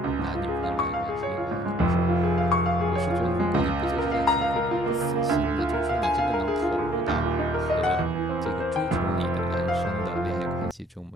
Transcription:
\new Staff \with { instrumentName = "Grand piano" } { \time 6/8 \key des \major \tempo 4. = 68 << { r4 r16 des'''8 r4 r16 | r4 r16 des'''8 r4 r16 | \key f \phrygian r4 r16 bes''8 r4 r16 | r4 r16 aes''8 r4 r16 |
r4 r16 ges''16 r4 r16 g''16 | r4 r16 f''8 r4 r16 | } \\ { des,16 aes,16 f'16 aes'16 f''8 f''16 aes'16 des''16 f'16 aes,16 aes16 | <f,, f,>16 f16 f'16 aes'16 f''8 f''16 aes'16 des''16 f'16 f16 aes16 | des,16 des16 f'16 bes'16 f''8 f''16 bes'16 f'16 bes16 des16 bes16 | d,16 d16 f'16 bes'16 f''8 f''16 bes'16 aes'16 f'16 d16 bes16 |
<ees,, ees,>16 bes,16 ees'16 bes'16 ees''8 e,16 e16 c'16 bes'16 c''8 | <f,, f,>16 c16 c'16 a'16 c''8 c''16 a'16 f'16 c'16 c16 a16 | } >> }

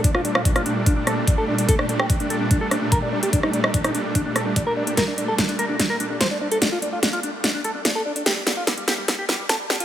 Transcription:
<<
  \new Staff \with { instrumentName = "Clean electric guitar" } { \time 4/4 \key g \minor \tempo 4 = 146 d'16 f'16 d'16 f'16 d'16 f'16 d'16 r16 d'16 d'16 a'16 d'16 d'16 a'16 d'16 d'16 | a'16 d'16 d'16 g'16 d'16 d'16 a'16 d'16 d'16 a'16 d'16 d'16 bes'16 d'16 d'16 g'16 | d'16 ees'16 d'16 ees'16 d'16 ees'16 d'16 r16 d'16 d'16 a'16 d'16 d'16 bes'16 d'16 d'16 | bes'16 d'16 d'16 a'16 d'16 d'16 bes'16 d'16 d'16 bes'16 d'16 d'16 c''16 d'16 d'16 a'16 |
d'16 f'16 d'16 f'16 d'16 f'16 d'16 r16 d'16 d'16 a'16 d'16 d'16 a'16 d'16 d'16 | g'16 g16 g16 f'16 g16 g16 g'16 g16 g16 g'16 g16 g16 a'16 g16 g16 f'16 | }
  \new Staff \with { instrumentName = "Supersaw synth" } { \clef bass \time 4/4 \key g \minor <bes, g a d'>1~ | <bes, g a d'>1~ | <bes, g a d'>1~ | <bes, g a d'>1~ |
<bes, g a d'>1~ | <bes, g a d'>1 | }
  \new DrumStaff \with { instrumentName = "Drums" } \drummode { \time 4/4 <hh bd>16 ss16 hh16 ss16 <hh bd>16 <hh ss>16 hh8 <hh bd>8 <hh ss>8 <hh bd>8. hh16 | <hh bd>16 ss16 hh16 ss16 <hh bd>16 hh16 hh8 <hh bd>8 <hh ss>8 <hh bd>8. hh16 | <hh bd>16 ss16 hh16 ss16 <hh bd>16 <hh ss>16 hh8 <hh bd>8 <hh ss>8 <hh bd>8. hh16 | <hh bd sn>8 hh8 <hh bd sn>16 hh16 hh8 <hh bd sn>8 hh8 <hh bd sn>8. hh16 |
<hh bd sn>8 hh8 <hh bd sn>16 hh16 hh8 <hh bd sn>8 hh8 <hh bd sn>8. hh16 | <hh bd sn>8 <hh sn>8 <hh bd sn>16 hh16 <hh sn>8 <hh bd sn>8 <hh sn>8 <hh bd sn>8 sn16 hh16 | }
>>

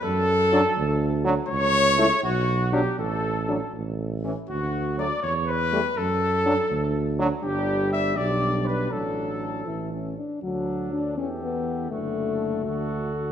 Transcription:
<<
  \new Staff \with { instrumentName = "Flugelhorn" } { \time 6/8 \key d \major \tempo 4. = 81 a'2~ a'8 r8 | cis''4. fis'4 g'8 | a'4. r4. | fis'4 d''8 cis''8 b'4 |
a'2~ a'8 r8 | g'4 e''8 d''4 b'8 | a'2~ a'8 r8 | d'4. g'4. |
fis'4. fis'4. | }
  \new Staff \with { instrumentName = "Trumpet" } { \time 6/8 \key d \major a'2~ a'8 r8 | cis''4. fis'4 g'8 | a'4. r4. | fis'4 d''8 cis''8 b'4 |
a'2~ a'8 r8 | g'4 e''8 d''4 b'8 | a'2~ a'8 r8 | a'4. a'4. |
a'4. a'4. | }
  \new Staff \with { instrumentName = "French horn" } { \time 6/8 \key d \major r4 d'16 r4 r16 d'16 r16 | r4 e'16 r4 r16 d'16 r16 | r4 d'16 r4 r16 cis'16 r16 | r4 a16 r4 r16 a16 r16 |
r4 d'16 r4 r16 d'16 r16 | d'4. d'4. | d'4. e'8 cis'8 d'8 | fis4 d'8 cis'8 b4 |
a2~ a8 r8 | }
  \new Staff \with { instrumentName = "Trombone" } { \clef bass \time 6/8 \key d \major r4 fis16 r4 r16 fis16 r16 | r4 a16 r4 r16 fis16 r16 | r4 fis16 r4 r16 e16 r16 | r4 fis16 r4 r16 g16 r16 |
r4 fis16 r4 r16 fis16 r16 | g4. g4. | fis4. e4 r8 | fis4. e4. |
d4. d4. | }
  \new Staff \with { instrumentName = "Tuba" } { \clef bass \time 6/8 \key d \major fis,4. d,4. | cis,4. b,,4. | a,,4. a,,4. | d,4. e,4. |
fis,4. d,4. | g,,4. b,,4. | a,,4. a,,4 r8 | d,4. e,4. |
fis,,4. d,4. | }
>>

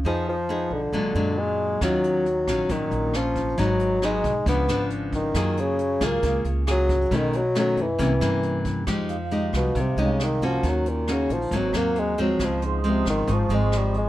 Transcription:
<<
  \new Staff \with { instrumentName = "Vibraphone" } { \time 4/4 \key ees \dorian \tempo 4 = 136 r1 | r1 | r1 | r1 |
r1 | \key f \minor r8 f''2~ f''16 r4 r16 | r1 | r8 c'''16 ees'''4~ ees'''16 des'''2 | }
  \new Staff \with { instrumentName = "Nylon-string guitar" } { \time 4/4 \key ees \dorian << { <ces' ees' aes'>8 r8 <ces' ees' aes'>8 r8 <fis aes d'>8 <fis aes d'>4. | <ges des' f'>4 r8 <ges des' f'>4. <des' f'>4 | <ges ces' ees'>4 <ges ces' ees'>8 r8 <f ces' d'>8 <f ces' d'>4. | <bes f' aes'>4 r8 <bes f' aes'>4. <bes f' aes'>8 r8 |
<dis a cis'>8 r8 <dis a cis'>8 r8 <e bes des'>8 <e bes des'>4. | \key f \minor <aes ees' g'>8 r8 <aes ees' g'>4. <aes ees' g'>4 <bes des' ges'>8~ | <bes des' ges'>4 <bes des' ges'>8 r8 <ges bes c'>8 <ges bes c'>4 <f aes c'>8~ | <f aes c'>4 <f aes c'>4. <f aes c'>4. | } \\ { f2 bes,2 | ees2 bes,2 | aes,2 des2 | ges2 des2 |
b,2 c2 | f2 c2 | ees2 aes,2 | des2 aes,2 | } >> }
  \new Staff \with { instrumentName = "Bassoon" } { \clef bass \time 4/4 \key ees \dorian f8 f4 d4. aes4 | ges2 ees4 f4 | ges4 aes4 ces'4 r8 ees8~ | ees8 des4 bes4 r8 ges4 |
dis8 fis8 fis8 e2 r8 | \key f \minor r4. b,8 c8 des8 ees8 f8 | ges8 bes,8 des8 f8 ges8 bes8 aes8 ges8 | f8 aes,8 c8 ees8 f8 aes8 g8 aes8 | }
  \new Staff \with { instrumentName = "Upright bass" } { \clef bass \time 4/4 \key ees \dorian f,4. ces,8 bes,,8 fis,4. | ees,4. bes,,8 bes,,8 bes,,4. | aes,,4. ces,8 des,8 aes,,4. | ges,4. des,8 des,8 des,4. |
b,,4. fis,8 c,8 g,4. | \key f \minor f,4. c,8 c,8 c,4. | ees,4. bes,,8 aes,,8 ees,4. | des,4. aes,,8 aes,,8 aes,,4. | }
  \new DrumStaff \with { instrumentName = "Drums" } \drummode { \time 4/4 r4 r4 r4 r4 | <hh bd ss>8 hh8 hh8 <hh bd ss>8 <hh bd>8 hh8 <hh ss>8 <hh bd>8 | <hh bd>8 hh8 <hh ss>8 <hh bd>8 <hh bd>8 <hh ss>8 hh8 <hh bd>8 | <hh bd ss>8 hh8 hh8 <hh bd ss>8 <hh bd>8 hh8 <hh ss>8 <hh bd>8 |
<hh bd>8 hh8 <hh ss>8 hh8 <hh bd>8 <hh ss>8 hh8 <hh bd>8 | <hh bd ss>8 hh8 hh8 <hh bd ss>8 <hh bd>8 hh8 <hh ss>8 <hh bd>8 | <hh bd>8 hh8 <hh ss>8 <hh bd>8 <hh bd>8 <hh ss>8 hh8 <hh bd>8 | <hh bd ss>8 hh8 hh8 <hh bd ss>8 <hh bd>8 hh8 <hh ss>8 <hh bd>8 | }
>>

